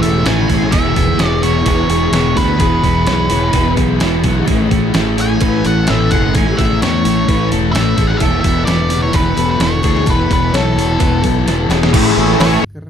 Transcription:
Already playing: A2 E3 A3
0.01 E1 A3 C#4 E4 A4 E5, open hi-hat
0.24 A1 A2 E3 A3 C#4 E4 G#5, snare, open hi-hat
0.28 E3 A3
0.48 A1 A3 C#4 E4 G#4, kick, open hi-hat
0.54 E3
0.62 snare
0.72 E1 E2 E3 G#3 B3 E4 G#4 E5, kick, open hi-hat
0.76 B2 E3
0.94 E1 E3 G#3 B3 E4, kick, open hi-hat
1.00 B2
1.17 E1 E2 B2 E3 G#3 B3 E4 C#5, snare, open hi-hat
1.23 E3 D5
1.42 B2 E3 G#3 B3 E4 C#5, open hi-hat
1.65 E1 E3 G#3 B3 E4 B4, kick, open hi-hat
1.89 E1 G#3 B3 E4 G#4, open hi-hat
2.11 E1 E2 B2 E3 G#3 B3, snare, open hi-hat
2.16 E4
2.35 D2 B2 E3 G#3 B3 E4 F#4 B4, kick, open hi-hat
2.58 E1 E2 B2 E3 G#3 B3 E4 G#4, kick, open hi-hat
2.62 E3
2.82 E1 B2 E3 G#3 B3 E4, kick, open hi-hat
3.06 B1 E2 E3 G#3 B3 E4 C#5, snare, open hi-hat
3.10 B2 E3
3.30 E1 E3 G#3 B3 E4, open hi-hat
3.34 B2
3.51 E1 E3 G#3 B3 E4 B4, kick, open hi-hat
3.76 B1 G#3 B3 E4 G#4, kick, open hi-hat
4.00 E1 E2 B2 E3 G#3 B3 E4, snare, open hi-hat
4.04 E3
4.24 B1 E3 G#3 B3 E4 F#4, kick, open hi-hat
4.28 B2
4.46 A1 A2 E3 A3 C#4 E4 G#4, kick, open hi-hat
4.50 A3
4.70 A1 E3 A3 C#4 E4, kick, open hi-hat
4.93 A1 A2 E3 A3 C#4 E4 C#5, snare, open hi-hat
4.97 A3
5.17 E3 A3 C#4 E4 G#5, open hi-hat
5.40 A1 A2 E3 A3 C#4 E4 B4, kick, open hi-hat
5.64 A1 A3 C#4 E4 A4 F#5, open hi-hat
5.87 A1 A2 E3 A3 C#4 E4 E5, snare, open hi-hat
5.91 A3
6.11 F#1 E3 A3 C#4 E4 G#4 F#5, kick, open hi-hat
6.35 A1 A2 E3 A3 C#4 E4 G#4 G#5, kick, open hi-hat
6.58 A1 A3 C#4 E4 E5, kick, open hi-hat
6.62 E3 A3
6.81 E2 A2 E3 A3 C#4 E4 C#5, snare, open hi-hat
6.86 A3
7.04 A1 E3 A3 C#4 E4, open hi-hat
7.28 A1 A2 E3 A3 C#4 E4 B4, kick, open hi-hat
7.51 E1 A3 C#4 E4 A4, open hi-hat
7.72 A1 A2 E3 A3 C#4 E4 E5, snare, open hi-hat
7.77 A3
7.97 A1 E3 A3 C#4 E4 G#4, kick, open hi-hat
8.07 F#5, snare
8.17 E2 E3 A4 E5, kick, open hi-hat
8.21 E1 B2 E3 A3 B3 E4
8.41 E3 B3 E4 E5, kick, open hi-hat
8.45 E1 B2 A3
8.65 E1 E2 E3 A3 B3 E4 B4 D5, snare, open hi-hat
8.69 B2 E3
8.90 B2 E3 A3 B3 E4, open hi-hat
9.02 C#5
9.13 E1 E3 A3 B3 E4 B4, kick, open hi-hat
9.36 E1 A3 B3 E4 A4, open hi-hat
9.51 B4
9.60 E1 E2 B2 E3 A3 B3 E4 C#5, snare, open hi-hat
9.83 D2 E3 A3 B3 E4 G#4, kick, open hi-hat
9.88 B2
9.97 snare
10.06 E1 E2 B2 E3 A3 B3 E4 A4 B4, kick, open hi-hat
10.10 E3
10.30 E1 B2 E3 A3 B3 E4 B4, kick, open hi-hat
10.52 B1 E2 E3 A3 B3 E4 C#5, snare, open hi-hat
10.56 B2 E3 A4
10.75 E1 E3 A3 B3 E4, open hi-hat
10.80 B2
10.98 E1 E3 A3 B3 E4 B4, kick, open hi-hat
11.21 B1 A3 B3 E4 A4, kick, open hi-hat
11.46 E1 E2 B2 E3 A3 B3 E4, snare, open hi-hat
11.51 E3
11.69 E1 E3 A3 B3 E4 G#4, snare, open hi-hat
11.74 B2
11.83 snare
11.92 A1 A2 E3 A3 C#4 E4 G#4 G#5 C#6 E6, kick, open hi-hat, crash
11.96 A3
12.16 A1 E3 A3
12.39 A1 A2 E3 A3 C#4 E4 C#5, snare, open hi-hat

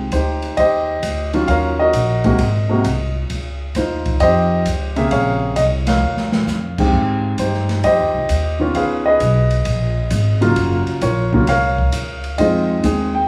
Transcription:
Already playing: C2
0.12 D2 D#4 G4 C5, kick, hi-hat pedal, ride
0.42 ride
0.57 D#2 G4 C5 D#5, kick, ride
1.03 D2, kick, hi-hat pedal, ride
1.33 D#3 F#3 C#4 F4, ride
1.48 D#2 A#4 C#5 F5, kick, ride
1.79 F#4 A#4 D#5
1.93 A#1, kick, hi-hat pedal, ride
2.24 C3 G#3 A#3 F#4, kick, ride
2.38 G#1, kick, ride
2.69 C3 G#3 A#3 F#4
2.84 C2, kick, hi-hat pedal, ride
3.30 C#2, kick, ride
3.75 D#2 D#4 F4 C5, kick, snare, hi-hat pedal, ride
4.05 kick, ride
4.20 F2 G4 C5 D#5, ride
4.66 C#2, kick, hi-hat pedal, ride
4.96 C3 C#3 A#3 G#4 E5, ride
5.11 A#1 G#4 C#5 F5, kick, ride
5.56 C2 D#5, kick, hi-hat pedal, ride
5.87 A#4 C#5 F5, snare, ride
6.02 D#2
6.17 snare
6.32 snare
6.47 F2, snare, hi-hat pedal
6.78 D#3 G#3 C4 G4, kick, crash
6.93 G#2, kick
7.38 G2 D#4 G4 C5, kick, hi-hat pedal, ride
7.54 snare
7.69 snare, ride
7.84 F2 G4 C5 D#5, kick, ride
7.99 D#2
8.14 C2
8.29 D#2, kick, hi-hat pedal, ride
8.59 D#3 B3 C#4 F4
8.74 C#2 G#4 B4 F5, kick, ride
9.06 G#4 B4 D#5
9.20 B1, kick, hi-hat pedal, ride
9.51 ride
9.65 A#1, kick, ride
10.10 G#1, kick, hi-hat pedal, ride
10.41 C#3 F#3 A#3 F4, ride
10.56 F#1, kick, ride
10.87 muted upright bass stroke, ride
11.01 A#1 F4 A#4 C#5, kick, hi-hat pedal, ride
11.33 C#3 F#3 A#3 F4, kick
11.47 C2 A#4 C#5 F5, kick, snare, ride
11.78 kick
11.92 C#2, kick, hi-hat pedal, ride
12.24 ride
12.38 F2 D#3 G#3 C4 F4 G#4 C5 D#5, kick, ride
12.83 D#2 D#3 G#3 C4 G#4, kick, hi-hat pedal, ride
13.15 G5

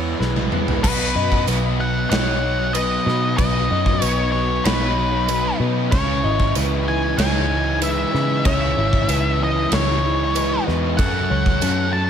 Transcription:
Already playing: E2 E3 G#3 B3 E4 F#4 C#5 E5
0.20 B1 G#3 B4, snare
0.36 high tom
0.51 B3 E4 B4, mid tom
0.68 floor tom
0.83 B1 B2 B4, kick, crash
1.15 F#2 F#3 F#4 D#5
1.32 kick
1.47 B1 B3 D#4 B4, tambourine, crash
1.78 F#3 F#5
2.10 B1 B3 D#4 C#5 F#5, snare, crash
2.42 F#3 D#4
2.73 F#3 B3 B4 D#5, tambourine, crash
3.06 B2 B3 D#4 B4, snare
3.37 B1 B2 B4 D#5, kick, crash
3.70 F#2 F#3 F#4 D#5
3.86 kick
4.02 B1 B3 D#4 B4 C#5, tambourine, crash
4.32 F#3 C#5
4.65 B1 B3 D#4 B4 C#5, snare, crash
4.97 F#3 D#4
5.28 F#3 B3 B4, tambourine, crash
5.60 B2 B3 D#4 B4
5.91 C#2 C#3 C#5, kick, crash
6.23 G#1 E3 E4 D#5
6.40 kick
6.55 C#2 G#3 D#4 B4, tambourine, crash
6.87 E3 G#5
7.18 C#2 G#3 D#4 C#5 G#5, snare, crash
7.50 E3 D#4
7.82 E3 G#3 B4 E5, tambourine, crash
8.13 C#3 G#3 B4, snare
8.45 C#2 C#3 C#5 E5, kick, crash
8.77 G#1 E3 E4 C#5
8.93 kick
9.08 C#2 G#3 D#4 B4, tambourine, crash
9.40 E3 D#5
9.71 C#2 G#3 C#5, snare, crash
10.03 E3 D#4
10.35 E3 G#3 B4, tambourine, crash
10.67 E2 G#3 D#4 B4, snare
10.97 F#2 A4 F#5, kick, crash
11.30 C#2 F#3 F#4 C#5
11.46 kick
11.61 F#2 A3 C#4 A4, tambourine, crash
11.93 F#3 A5

